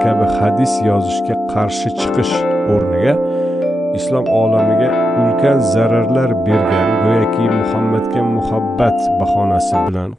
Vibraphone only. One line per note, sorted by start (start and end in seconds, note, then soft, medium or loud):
0.00 1.96 F5 loud
2.34 3.66 C5 medium
3.62 4.22 D5 loud
4.26 4.58 E5 loud
4.59 7.12 E5 medium
8.13 8.79 G5 medium
8.79 9.26 F5 medium
9.28 9.76 F5 medium
9.74 9.88 A5 loud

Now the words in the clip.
kabi hadis yozishga qarshi chiqish o'rniga islom olamiga ulkan zararlar bergan go'yoki muhammadga muhabbat bahonasi bilan